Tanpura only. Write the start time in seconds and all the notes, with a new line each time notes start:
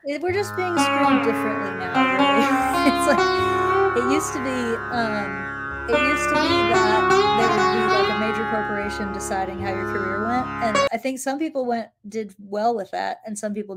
0.28 G#2
1.06 C#3
1.83 C#3
2.61 C#2
3.38 G#2
4.14 C#3
4.92 C#3
5.70 C#2
6.48 G#2
7.25 C#3
8.03 C#3
8.81 C#2
9.58 G#2
10.36 C#3